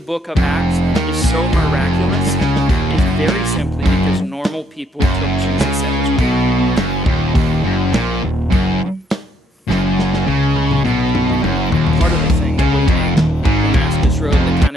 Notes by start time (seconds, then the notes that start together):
0.36 F1 F2, kick, open hi-hat
0.93 D#2 D#3, snare, open hi-hat
1.22 A#1 A#2, kick
1.51 D#1 D#2, kick, open hi-hat
1.79 F1 F2
2.08 F#2
2.12 F#1, snare
2.27 snare
2.39 C#2 C#3, snare
2.56 snare
2.69 D#1 D#2, kick, open hi-hat
2.97 F#1 F#2, kick
3.26 A#1 A#2, snare, open hi-hat
3.56 D#1 D#2
3.85 F#1 F#2, kick, open hi-hat
4.44 snare, open hi-hat
5.00 F#1 F#2, kick, open hi-hat
5.59 C#2 C#3, snare, open hi-hat
6.18 B1 B2, kick, open hi-hat
6.76 F#1 F#2, snare, open hi-hat
7.04 D#1 D#2, kick
7.34 D#1 D#2, kick, open hi-hat
7.64 F#1 F#2
7.93 A#1 A#2, snare, open hi-hat
8.23 D#1 D#2
8.51 F#1 F#2, kick, open hi-hat
9.10 snare, open hi-hat
9.67 F#1 F#2, snare
9.99 snare
10.14 snare
10.26 C#2 C#3, high tom
10.56 high tom
10.71 mid tom
10.84 B1 B2, mid tom
11.15 mid tom
11.30 mid tom
11.42 F#1 F#2, mid tom
11.72 D#1 D#2, floor tom
11.87 floor tom
12.01 D#1 D#2, kick, crash
12.30 D#1 D#2, kick, ride
12.58 C#2 C#3, kick, ride
12.88 F1 F2, kick, ride
13.16 D#1 D#2, snare, ride
13.43 G#1 G#2, kick, ride
13.73 D#1 D#2, kick, ride
14.02 D#1 D#2, kick, ride
14.30 F1 F2, kick, ride
14.61 G#1 G#2, kick, ride